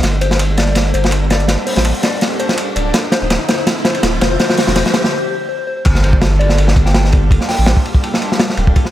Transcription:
Already playing: riser
0.03 sub bass G1, analog synth pad G3 A#3 D4 F4 A4, snare, closed hi-hat, ride
0.21 soft synth lead C5, closed hi-hat, ride
0.31 soft synth lead C5, snare
0.39 snare, closed hi-hat, ride
0.57 soft synth lead D5, snare, closed hi-hat, ride
0.67 analog synth pad G3 A#3 D4 F4 A4, snare
0.75 snare, closed hi-hat, ride
0.86 snare
0.94 sub bass G1, soft synth lead C5, closed hi-hat, ride
1.04 soft synth lead C5, snare
1.11 snare, closed hi-hat, ride
1.30 soft synth lead D5, snare, closed hi-hat, ride
1.40 closed hi-hat
1.48 analog synth pad G3 A#3 D4 F4 A4, snare, closed hi-hat, ride
1.67 soft synth lead C5, closed hi-hat, open hi-hat
1.76 sub bass A1, soft synth lead C5, snare, ride
1.85 snare, closed hi-hat, ride
1.95 closed hi-hat
2.03 soft synth lead D5, snare, closed hi-hat, ride
2.13 analog synth pad G3 A#3 D4 F4 A4
2.21 snare, closed hi-hat, ride
2.40 soft synth lead C5, closed hi-hat, ride
2.49 soft synth lead C5, snare
2.58 snare, closed hi-hat, ride
2.75 sub bass D1, analog synth pad G3 A#3 D4 F4 A4, soft synth lead D5, closed hi-hat, ride
2.94 analog synth pad D3 F3 A3 C4 E4, snare, closed hi-hat, ride
3.12 soft synth lead C5, snare, closed hi-hat, ride
3.22 sub bass D1, soft synth lead C5, snare
3.30 snare, closed hi-hat, ride
3.48 soft synth lead C5, snare, closed hi-hat, ride
3.58 analog synth pad D3 F3 A3 C4 E4, soft synth lead C5, snare
3.67 snare, closed hi-hat, ride
3.77 snare
3.85 soft synth lead C5, snare, closed hi-hat, ride
3.90 ride
3.95 soft synth lead C5, snare, ride
4.03 sub bass D1, snare, closed hi-hat, ride
4.21 sub bass E1, soft synth lead C5, snare, closed hi-hat, ride
4.31 soft synth lead C5
4.39 analog synth pad D3 F3 A3 C4 E4, soft synth lead C5, snare, closed hi-hat, ride
4.49 soft synth lead C5, snare
4.57 soft synth lead C5, snare, closed hi-hat, open hi-hat
4.67 sub bass E1, soft synth lead C5, snare, ride
4.76 soft synth lead C5, snare, closed hi-hat, ride
4.86 soft synth lead C5, snare, closed hi-hat
4.94 soft synth lead C5, snare, closed hi-hat, ride
5.04 analog synth pad D3 F3 A3 C4 E4, soft synth lead C5, snare
5.12 soft synth lead C5
5.22 soft synth lead C5
5.31 soft synth lead C5
5.40 soft synth lead C5
5.49 soft synth lead C5
5.59 soft synth lead C5
5.67 soft synth lead C5
5.77 soft synth lead C5
5.85 sub bass G1, analog synth pad G3 A#3 D4 F4 A4, kick, crash, ride, impact
5.95 snare
6.04 soft synth lead C5, ride
6.13 soft synth lead C5, kick
6.21 snare, ride
6.39 soft synth lead D5, ride
6.49 analog synth pad G3 A#3 D4 F4 A4, snare
6.58 ride
6.68 snare
6.76 sub bass G1, kick, ride
6.86 soft synth lead G5, snare
6.94 soft synth lead G5, snare, ride
7.04 snare
7.12 kick, ride
7.31 analog synth pad G3 A#3 D4 F4 A4, kick, ride
7.41 snare
7.49 soft synth lead G5, snare, open hi-hat
7.58 sub bass A1, ride
7.66 snare, ride
7.77 kick
7.85 ride
7.95 analog synth pad G3 A#3 D4 F4 A4, kick
8.04 ride
8.14 snare
8.22 ride
8.32 snare
8.40 snare, ride
8.50 snare
8.57 sub bass D1, analog synth pad G3 A#3 D4 F4 A4, ride
8.67 kick
8.76 analog synth pad D3 F3 A3 C4 E4, kick, ride
8.85 snare

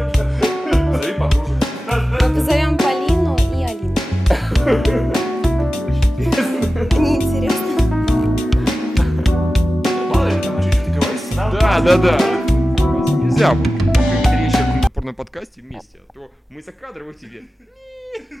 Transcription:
Already playing: grand piano D4
0.14 fingered electric bass C2, kick, closed hi-hat
0.42 grand piano F#4, snare, closed hi-hat
0.71 fingered electric bass D2, grand piano E4, kick, closed hi-hat
0.86 grand piano D4
1.02 closed hi-hat
1.17 fingered electric bass D2
1.31 kick, closed hi-hat
1.46 fingered electric bass C2
1.61 snare, closed hi-hat
1.91 fingered electric bass B1, closed hi-hat
2.20 fingered electric bass C#2, grand piano D#4, kick, closed hi-hat
2.49 fingered electric bass C#2, grand piano E4, closed hi-hat
2.79 grand piano F#4, snare, closed hi-hat
3.08 fingered electric bass E2, grand piano E4, kick, closed hi-hat
3.38 fingered electric bass F#1, kick, closed hi-hat
3.52 fingered electric bass E1
3.67 closed hi-hat
3.82 fingered electric bass F#1
3.96 snare, closed hi-hat
4.11 fingered electric bass F#2
4.26 kick, closed hi-hat
4.41 fingered electric bass A1
4.55 fingered electric bass B1, tine electric piano A3 B3 D4 F#4, grand piano D4, kick, closed hi-hat, muted conga
4.85 fingered electric bass B1, grand piano E4, kick, closed hi-hat
5.14 grand piano F#4, snare, closed hi-hat, high conga
5.44 fingered electric bass C2, grand piano E4, kick, closed hi-hat, muted conga
5.58 grand piano D4
5.73 closed hi-hat, muted conga, low conga
5.88 fingered electric bass C2
6.02 kick, closed hi-hat, muted conga
6.17 fingered electric bass B1
6.26 grand piano E4
6.32 grand piano D4, snare, closed hi-hat, high conga
6.44 grand piano C4
6.53 grand piano D4
6.61 fingered electric bass E1, closed hi-hat, high conga
6.90 fingered electric bass F#1, tine electric piano A3 C4 E4 F#4, grand piano E4, kick, closed hi-hat, muted conga
7.20 fingered electric bass F#1, closed hi-hat
7.47 grand piano F#4, snare, closed hi-hat, high conga
7.77 fingered electric bass A1, grand piano E4, kick, closed hi-hat, muted conga, low conga
7.91 grand piano D#4
8.07 fingered electric bass B1, tine electric piano A3 B3 D#4 F#4, kick, closed hi-hat, muted conga
8.23 fingered electric bass A1
8.37 closed hi-hat, muted conga
8.52 fingered electric bass B1, kick
8.66 snare, closed hi-hat, high conga
8.95 fingered electric bass D#2, kick, closed hi-hat, high conga
9.25 fingered electric bass E2, tine electric piano G3 B3 D4 F#4, grand piano D4, kick, closed hi-hat, muted conga
9.55 fingered electric bass E2, kick, closed hi-hat
9.84 grand piano F#4, snare, closed hi-hat, high conga
10.14 fingered electric bass F#2, grand piano E4, kick, closed hi-hat, muted conga
10.29 grand piano D4, snare
10.43 closed hi-hat, muted conga, low conga
10.57 fingered electric bass F#2
10.72 kick, closed hi-hat, muted conga
10.87 fingered electric bass E2
11.01 snare, closed hi-hat, high conga
11.31 fingered electric bass G1, closed hi-hat, high conga
11.60 fingered electric bass A1, tine electric piano G3 B3 C4 E4, grand piano E4, kick, closed hi-hat, muted conga
11.90 fingered electric bass A1, grand piano F#4, snare, closed hi-hat
12.19 grand piano G4, snare, closed hi-hat, high conga
12.33 grand piano E4
12.48 fingered electric bass C2, kick, closed hi-hat, muted conga, low conga
12.77 fingered electric bass D2, tine electric piano F3 B3 C4 E4, grand piano F#4, kick, closed hi-hat
12.84 tine electric piano F#3
13.07 fingered electric bass D3, closed hi-hat, muted conga
13.21 fingered electric bass B2
13.36 fingered electric bass D3, snare, high conga
13.51 fingered electric bass D2, high tom
13.65 mid tom, high conga
13.80 fingered electric bass G1, floor tom
13.87 grand piano E5
13.94 fingered electric bass A1, tine electric piano G3 B3 C4 D4, grand piano D5, kick, crash, muted conga
14.24 fingered electric bass A1, grand piano F#5, kick, snare, closed hi-hat
14.53 fingered electric bass B1, grand piano F#5, snare, closed hi-hat, high conga
14.82 grand piano G5, kick, closed hi-hat, muted conga

